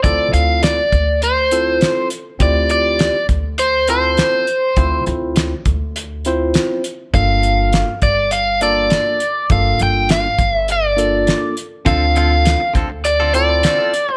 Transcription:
0.03 0.27 D2 loud
0.03 0.80 C4 medium
0.03 0.80 E4 medium
0.03 0.80 F4 medium
0.03 0.80 A4 medium
0.03 0.31 D5 medium
0.03 kick medium
0.03 closed hi-hat medium
0.33 0.78 D2 medium
0.33 0.63 F5 medium
0.33 closed hi-hat medium
0.63 1.23 D5 medium
0.63 snare loud
0.63 closed hi-hat medium
0.92 1.83 D2 medium
0.92 kick medium
0.92 closed hi-hat medium
1.22 2.08 C5 medium
1.22 closed hi-hat medium
1.51 2.08 C4 medium
1.51 2.09 E4 medium
1.51 2.09 F4 medium
1.51 2.09 A4 medium
1.51 closed hi-hat medium
1.81 snare loud
1.81 closed hi-hat medium
2.10 closed hi-hat medium
2.39 3.08 D2 loud
2.39 3.16 C4 medium
2.39 3.16 E4 medium
2.39 3.16 F4 medium
2.39 3.16 G4 medium
2.39 2.70 D5 loud
2.39 kick medium
2.39 closed hi-hat medium
2.69 3.26 D5 medium
2.69 closed hi-hat medium
2.99 snare loud
2.99 closed hi-hat medium
3.29 4.19 D2 medium
3.29 kick medium
3.29 closed hi-hat medium
3.58 3.89 C5 loud
3.58 closed hi-hat medium
3.87 4.45 C4 medium
3.87 4.45 E4 medium
3.87 4.45 F4 medium
3.87 4.46 A4 medium
3.87 5.04 C5 loud
3.87 closed hi-hat medium
4.17 snare loud
4.17 closed hi-hat medium
4.47 closed hi-hat medium
4.76 5.00 D2 medium
4.76 5.53 C4 medium
4.76 5.53 E4 medium
4.76 5.53 F4 medium
4.76 5.53 C5 medium
4.76 kick medium
4.76 closed hi-hat medium
5.06 5.52 D2 medium
5.06 closed hi-hat soft
5.36 snare loud
5.36 closed hi-hat medium
5.65 6.56 D2 medium
5.65 kick medium
5.65 closed hi-hat medium
5.96 closed hi-hat medium
6.25 6.82 C4 medium
6.25 6.82 E4 medium
6.25 6.82 F4 medium
6.25 6.83 C5 medium
6.25 closed hi-hat medium
6.54 snare loud
6.54 closed hi-hat medium
6.84 closed hi-hat medium
7.13 7.82 G1 medium
7.13 7.89 A#3 medium
7.13 7.89 D4 medium
7.13 7.90 F4 medium
7.13 7.90 A4 medium
7.13 7.99 F5 medium
7.13 kick medium
7.13 closed hi-hat medium
7.43 closed hi-hat medium
7.73 snare loud
7.73 closed hi-hat medium
8.02 8.92 G1 medium
8.02 8.32 D5 medium
8.02 kick medium
8.02 closed hi-hat medium
8.31 8.60 F5 medium
8.31 closed hi-hat medium
8.61 9.18 A#3 medium
8.61 9.18 D4 medium
8.61 9.18 F4 medium
8.61 9.18 A4 medium
8.61 9.52 D5 medium
8.61 closed hi-hat medium
8.90 snare medium
8.90 closed hi-hat medium
9.20 closed hi-hat medium
9.50 9.73 G1 medium
9.50 10.26 A#3 medium
9.50 10.26 D4 medium
9.50 10.26 F4 medium
9.50 10.27 A4 medium
9.50 9.82 F5 loud
9.50 kick loud
9.50 closed hi-hat medium
9.79 10.25 G1 medium
9.79 10.11 G5 loud
9.79 closed hi-hat medium
10.09 10.55 F5 medium
10.09 snare loud
10.09 closed hi-hat medium
10.38 11.29 G1 medium
10.38 kick medium
10.38 closed hi-hat medium
10.55 10.71 E5 medium
10.68 11.55 D5 medium
10.68 closed hi-hat medium
10.97 11.54 A#3 medium
10.97 11.54 D4 medium
10.97 11.54 F4 medium
10.97 11.55 A4 medium
10.97 closed hi-hat medium
11.27 snare medium
11.27 closed hi-hat medium
11.57 closed hi-hat medium
11.85 12.54 D2 loud
11.85 12.04 D3 medium
11.85 12.62 C4 medium
11.85 12.05 C4 medium
11.85 12.62 D4 medium
11.85 12.62 F4 medium
11.85 12.05 F4 medium
11.85 12.62 A4 medium
11.85 12.05 A4 medium
11.85 12.17 F5 loud
11.85 kick loud
11.85 closed hi-hat medium
12.15 12.34 D3 medium
12.15 12.34 C4 medium
12.15 12.35 F4 medium
12.15 12.35 A4 medium
12.15 12.72 F5 medium
12.15 closed hi-hat medium
12.45 muted clean electric guitar stroke soft
12.45 snare loud
12.45 closed hi-hat medium
12.60 muted clean electric guitar stroke soft
12.74 13.65 D2 medium
12.74 12.90 D3 medium
12.74 12.90 C4 medium
12.74 12.90 F4 medium
12.74 12.89 A4 medium
12.74 kick medium
12.74 closed hi-hat medium
12.90 muted clean electric guitar stroke soft
13.04 13.34 D5 loud
13.04 muted clean electric guitar stroke soft
13.04 closed hi-hat medium
13.20 13.33 D3 soft
13.20 13.34 C4 medium
13.20 13.34 F4 medium
13.20 13.34 A4 medium
13.34 13.91 C4 medium
13.34 13.91 E4 medium
13.34 13.91 F4 medium
13.34 13.92 A4 medium
13.34 14.13 D5 loud
13.34 muted clean electric guitar stroke soft
13.34 closed hi-hat medium
13.49 muted clean electric guitar stroke soft
13.63 13.79 D3 medium
13.63 13.80 C4 medium
13.63 13.79 F4 medium
13.63 13.77 A4 medium
13.63 snare medium
13.63 closed hi-hat medium
13.79 13.92 C4 soft
13.79 13.93 F4 medium
13.79 13.93 A4 soft
13.93 muted clean electric guitar stroke soft
13.93 closed hi-hat medium
14.09 muted clean electric guitar stroke medium
14.13 14.16 C5 loud

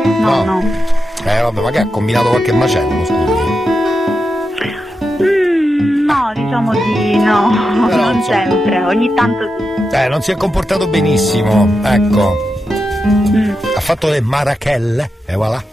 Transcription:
0.04 0.58 A2 medium
0.04 0.40 E4 medium
0.41 2.32 E4 soft
0.62 1.15 A3 medium
1.20 1.73 E2 medium
1.57 2.15 A4 soft
1.77 2.30 A3 medium
2.15 2.35 B4 loud
2.33 2.87 D3 medium
2.33 2.89 F#4 loud
2.52 2.69 E4 medium
2.69 2.91 D4 soft
2.69 3.09 B4 medium
2.90 3.45 D4 medium
2.90 3.46 F#4 medium
3.09 3.27 E4 medium
3.27 3.66 B4 medium
3.47 4.02 A2 medium
3.47 3.83 F#4 medium
3.66 4.44 E4 medium
3.84 5.58 F#4 medium
4.07 4.60 D4 medium
4.64 5.17 D3 medium
5.01 5.18 D4 soft
5.19 5.74 D4 medium
5.79 6.32 A2 medium
6.36 6.72 C#3 medium
6.72 6.92 B2 medium
6.72 6.93 B4 loud
6.93 7.46 A2 medium
6.93 7.52 F#4 medium
7.14 7.32 E4 medium
7.34 7.74 B4 medium
7.49 8.03 A3 medium
7.49 8.09 F#4 medium
7.74 7.91 E4 medium
7.92 8.32 B4 medium
8.06 8.60 E2 medium
8.13 8.87 F#4 medium
8.32 8.49 E4 medium
8.45 9.21 C#4 soft
8.51 10.21 A4 medium
8.65 9.18 A3 medium
9.21 9.75 A2 medium
9.21 9.59 E4 soft
9.59 11.55 E4 soft
9.77 10.32 A3 medium
10.38 10.91 E2 medium
10.75 11.50 A4 soft
10.93 11.28 G2 medium
11.28 11.50 F#2 medium
11.51 12.05 E2 medium
11.51 11.88 G#3 soft
11.55 12.11 G4 medium
11.88 12.10 G#3 soft
12.10 12.63 G#3 medium
12.10 12.69 C5 medium
12.67 13.20 E2 medium
12.67 13.62 G4 medium
13.04 13.23 G#3 soft
13.25 13.77 G#3 medium
13.63 13.77 C5 medium

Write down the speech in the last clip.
no, no. Eh vabbè, ma che ha combinato qualche macello, scusi? Mm, no, diciamo di no, Però, non insomma. sempre, ogni tanto sì. Eh, non si è comportato benissimo, ecco. Mm, Ha fatto le marachelle e voilà.